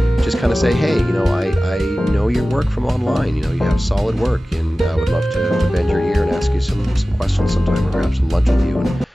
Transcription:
Already playing: upright bass A#1, grand piano D3 G3 C4 F4 A#4, alto saxophone A#4
0.18 upright bass D2, snare, hi-hat pedal
0.33 snare
0.45 upright bass F2, grand piano F#3 B3 E4 A4 C#5, alto saxophone G4, kick, snare, crash
0.61 grand piano F3 A#3 D#4 G#4 C5, kick
0.71 upright bass G#2, hi-hat pedal, ride
0.88 alto saxophone F4, snare, ride
0.98 upright bass A#2, ride
1.25 upright bass G2, hi-hat pedal, ride
1.41 alto saxophone G4, ride
1.52 upright bass F2, alto saxophone A#4, ride
1.80 upright bass D2, hi-hat pedal, ride
1.97 grand piano F3 A#3 D#4 G#4 C5
2.07 upright bass C2, ride
2.34 upright bass A#1, grand piano D#3 G#3 D4 G4 A#4, hi-hat pedal, ride
2.50 ride
2.62 upright bass G#1, ride
2.89 upright bass G1, hi-hat pedal, ride
3.06 grand piano G3 C4 F4 A#4 D5
3.16 upright bass A#1, ride
3.43 upright bass C2, hi-hat pedal, ride
3.60 grand piano F3 A#3 D#4 G#4 C5
3.71 upright bass G#1, ride
3.87 kick
3.97 upright bass A#1, hi-hat pedal, ride
4.07 snare
4.16 snare
4.25 upright bass C2, ride
4.41 muted upright bass stroke
4.52 upright bass D#2, hi-hat pedal, ride
4.79 upright bass F2, alto saxophone A#4, snare, ride
4.95 alto saxophone A#4, kick
5.06 upright bass A#2, alto saxophone C5, hi-hat pedal, ride
5.22 ride
5.34 upright bass G#2, alto saxophone C5, ride
5.43 snare
5.50 grand piano F3 A#3 D#4 G#4 C5, snare
5.60 upright bass G2, hi-hat pedal, ride
5.69 alto saxophone G4
5.76 alto saxophone G#4, kick, ride
5.88 upright bass F2, grand piano D#3 G#3 D4 A#4 G5
6.14 upright bass D#2, hi-hat pedal, ride
6.31 muted upright bass stroke, snare
6.41 upright bass C2, ride
6.68 upright bass A#1, hi-hat pedal, ride
6.78 snare
6.84 snare, ride
6.95 upright bass G#1, ride
7.11 kick
7.22 upright bass F#1, hi-hat pedal, ride
7.38 grand piano F3 A#3 D#4 G#4 C5
7.49 upright bass F1, ride
7.67 grand piano F3 A#3 D#4 G#4 C5
7.76 upright bass G1, hi-hat pedal, ride
7.92 grand piano G3 C4 F4 A#4 D5, ride
8.03 upright bass C2, ride
8.20 kick
8.30 upright bass A#1, hi-hat pedal, ride
8.46 grand piano G3 C4 F4 A#4 D5, snare, ride
8.58 upright bass G#1, snare
8.75 grand piano F3 A#3 D#4 G#4 D5
8.84 upright bass C2, snare, hi-hat pedal
9.00 snare

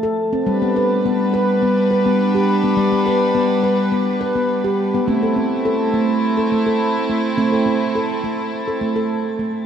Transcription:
Already playing: handpan F3
0.03 handpan A4
0.33 handpan C4
0.46 string section G3 D4 B4, handpan G3
0.62 handpan B3
0.76 handpan B4
1.06 handpan B3
1.34 handpan B4
1.62 handpan B3
1.91 handpan B4
2.06 handpan B3
2.35 handpan G4
2.64 handpan B3
2.77 handpan G3
2.92 handpan B3
3.06 handpan B4
3.35 handpan B3
3.64 handpan B4
3.92 handpan B3
4.21 handpan B4
4.35 handpan B3
4.64 handpan G4
4.94 handpan B3
5.07 string section A3 C4 E4, handpan A3 C4
5.23 handpan A4
5.36 handpan C4
5.65 handpan A4
5.94 handpan A3
6.37 handpan A4
6.52 handpan A3
6.66 handpan A4
7.09 handpan A3
7.38 handpan A3 C4
7.52 handpan A4
7.66 handpan C4
7.96 handpan A4
8.24 handpan A3
8.68 handpan A4
8.81 handpan A3
8.96 handpan A4
9.39 handpan A3

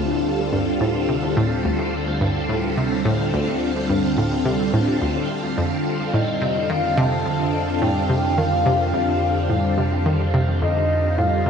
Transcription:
Already playing: synth arpeggio sound D2, analog synth bass D2, string machine D3 G3 C4 F4 A4, synth texture F5
0.53 synth arpeggio sound G2
0.81 synth arpeggio sound A2
1.09 synth arpeggio sound C3
1.37 synth arpeggio sound A2
1.65 synth arpeggio sound D2
2.21 synth arpeggio sound G2
2.49 synth arpeggio sound A2
2.77 synth arpeggio sound C3
3.05 synth arpeggio sound A2
3.33 synth arpeggio sound D2
3.90 synth arpeggio sound G2
4.18 synth arpeggio sound A2
4.46 synth arpeggio sound C3
4.74 synth arpeggio sound A2
5.01 synth arpeggio sound D2
5.58 analog synth bass F2, synth arpeggio sound F2
6.07 soft synth lead F5
6.14 synth arpeggio sound A2, soft synth lead D#5
6.42 synth arpeggio sound C3
6.70 synth arpeggio sound D#3, soft synth lead F5
6.98 synth arpeggio sound C3, soft synth lead A5
7.26 synth arpeggio sound F2
7.82 synth arpeggio sound A2, soft synth lead G5
8.10 synth arpeggio sound C3
8.38 synth arpeggio sound D#3, soft synth lead F5
8.66 synth arpeggio sound C3
8.94 synth arpeggio sound F2, soft synth lead F5
9.50 synth arpeggio sound A2
9.78 synth arpeggio sound C3
10.06 synth arpeggio sound D#3
10.34 synth arpeggio sound C3
10.62 synth arpeggio sound F2, soft synth lead D#5
11.18 synth arpeggio sound A2, soft synth lead F5
11.46 synth arpeggio sound C3

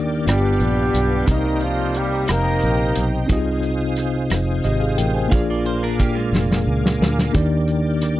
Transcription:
Already playing: fingered electric bass D#2, tine electric piano D#3 A#3 D4 D#4 G4 D5, tonewheel organ A#4 D5 G5 D6
0.25 fingered electric bass G1, tine electric piano G2 B3 D4 F4 G4 D5, horn section G3 B3 D4 G4, tonewheel organ B4 F5, cross-stick, closed hi-hat
0.60 fingered electric bass A#1, closed hi-hat
0.94 fingered electric bass B1, closed hi-hat
1.25 fingered electric bass C2, tine electric piano C3 C4 D#4 G4, horn section D#3 G3 A#3 D#4, tonewheel organ C5 A#5 D#6, kick, closed hi-hat
1.30 tine electric piano A#4 D#5
1.61 horn section F3 F4, closed hi-hat
1.95 horn section G3 G4, closed hi-hat
2.28 fingered electric bass F1, horn section A#3 D#4 G4 A#4, cross-stick, closed hi-hat
2.61 fingered electric bass A#1, closed hi-hat
2.95 fingered electric bass B1, closed hi-hat
3.26 fingered electric bass C2, tine electric piano C3 C4 D#4 F4, kick, closed hi-hat
3.31 tine electric piano G4 D#5, tonewheel organ C5 F5 G#5
3.37 tine electric piano G#4
3.63 closed hi-hat
3.96 cross-stick, closed hi-hat
4.30 fingered electric bass F1, cross-stick, closed hi-hat
4.64 fingered electric bass G#1, tine electric piano G4 D#5, closed hi-hat
4.80 tine electric piano G#4 F5
4.98 fingered electric bass A1, tine electric piano A#4 G5, closed hi-hat
5.15 tine electric piano C5 G#5
5.28 tine electric piano A#2 A#3 D4 F4, clean electric guitar G#4 F5, kick, closed hi-hat
5.33 fingered electric bass A#1, tine electric piano G#4 D5, tonewheel organ A#4 D6
5.50 clean electric guitar F4 D5
5.66 clean electric guitar C5, closed hi-hat
5.83 clean electric guitar D4 A#4
5.99 clean electric guitar A#3 G4, kick, closed hi-hat
6.15 clean electric guitar G#3 F4
6.32 fingered electric bass F1, snare
6.51 snare
6.67 fingered electric bass C#2
6.86 snare
7.01 fingered electric bass D2, snare
7.19 snare
7.32 fingered electric bass D#2, tine electric piano D#3 A#3 D4 D#4 G4 D5, kick, closed hi-hat
7.37 tonewheel organ D5 G5
7.68 closed hi-hat
8.01 cross-stick, closed hi-hat

